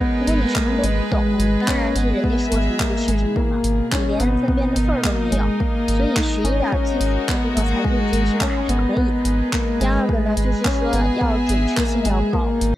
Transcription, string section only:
0.00 3.36 G#3 medium
0.00 1.12 D#4 medium
0.00 1.11 A#4 medium
0.00 3.35 B4 medium
1.31 4.26 G#4 medium
2.13 3.36 E5 medium
3.36 5.60 B2 medium
3.99 10.09 D#4 medium
4.37 10.09 A#4 medium
5.60 12.33 G#3 medium
6.61 8.74 F#4 medium
8.86 12.33 B4 medium
10.42 12.74 G#4 medium
11.09 12.33 E5 medium
12.33 12.74 B2 medium
12.50 12.74 D#4 medium

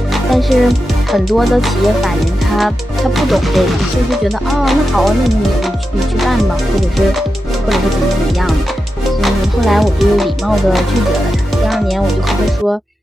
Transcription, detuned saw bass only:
0.00 0.21 G1 loud
0.23 0.40 G1 loud
0.43 0.50 G1 loud
0.52 0.88 G1 loud
0.90 1.00 G1 loud
1.37 1.73 G1 medium
1.75 1.92 G1 loud
1.94 2.02 G1 loud
2.03 2.39 G1 medium
2.41 2.51 G1 loud
2.89 3.25 G1 loud
3.27 3.44 G1 loud
3.46 3.53 G1 loud
3.55 3.95 G1 loud
3.93 4.03 F1 loud
4.41 4.77 F1 medium
4.79 4.96 F1 loud
4.98 5.05 F1 loud
5.07 5.43 F1 loud
5.45 5.55 F1 loud
5.93 6.29 F1 loud
6.31 6.48 F1 loud
6.50 6.57 F1 loud
6.59 6.95 D#1 loud
6.97 7.07 D#1 loud
7.45 7.81 D#1 loud
7.83 8.00 D#1 loud
8.02 8.09 D#1 loud
8.11 8.47 D#1 medium
8.49 8.59 D#1 loud
8.97 9.33 D#1 medium
9.35 9.52 D#1 loud
9.54 9.80 D#2 medium
9.82 9.99 D#2 loud
10.01 10.11 G1 loud
10.48 10.85 G1 loud
10.87 11.04 G1 loud
11.06 11.13 G1 loud
11.15 11.51 G1 medium
11.53 11.63 G1 loud
12.00 12.37 G1 medium
12.38 12.56 G1 loud
12.57 12.62 G1 loud

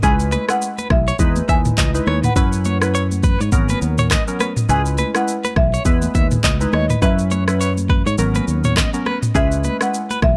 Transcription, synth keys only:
0.03 0.45 G#3 medium
0.03 0.45 C#4 medium
0.03 0.45 E4 medium
0.03 0.45 B4 loud
0.49 0.68 G#3 medium
0.49 0.68 C#4 medium
0.49 0.68 E4 medium
0.49 0.69 B4 medium
1.19 1.88 G#3 medium
1.19 1.88 D#4 medium
1.19 1.88 E4 medium
1.19 1.88 B4 loud
1.94 2.14 G#3 medium
1.94 2.14 D#4 medium
1.94 2.14 E4 medium
1.94 2.14 B4 medium
2.36 2.78 F#3 medium
2.36 2.78 C#4 medium
2.36 2.78 E4 medium
2.36 2.78 B4 loud
2.82 3.01 F#3 medium
2.82 3.01 C#4 medium
2.82 3.02 E4 medium
2.82 3.02 B4 medium
3.52 4.21 F#3 medium
3.52 4.21 B3 medium
3.52 4.21 C#4 medium
3.52 4.21 A#4 loud
4.27 4.47 F#3 medium
4.27 4.47 B3 medium
4.27 4.47 C#4 medium
4.27 4.47 A#4 medium
4.69 5.11 G#3 medium
4.69 5.11 C#4 medium
4.69 5.11 E4 medium
4.69 5.11 B4 loud
5.15 5.34 G#3 medium
5.15 5.34 C#4 medium
5.15 5.35 E4 medium
5.15 5.35 B4 medium
5.85 6.54 G#3 medium
5.85 6.54 B3 medium
5.85 6.54 E4 medium
5.85 6.54 B4 loud
6.60 6.80 G#3 medium
6.60 6.80 D#4 medium
6.60 6.80 E4 medium
6.60 6.80 B4 medium
7.02 7.44 F#3 medium
7.02 7.44 C#4 medium
7.02 7.44 E4 medium
7.02 7.44 B4 loud
7.48 7.67 F#3 medium
7.48 7.67 C#4 medium
7.48 7.68 E4 medium
7.48 7.68 B4 medium
8.18 8.87 F#3 medium
8.18 8.87 B3 medium
8.18 8.87 C#4 medium
8.18 8.87 A#4 loud
8.93 9.13 F#3 medium
8.93 9.13 B3 medium
8.93 9.13 C#4 medium
8.93 9.13 A#4 medium
9.35 9.77 G#3 medium
9.35 9.77 C#4 medium
9.35 9.77 E4 medium
9.35 9.77 B4 loud
9.81 10.00 G#3 medium
9.81 10.00 C#4 medium
9.81 10.01 E4 medium
9.81 10.01 B4 medium

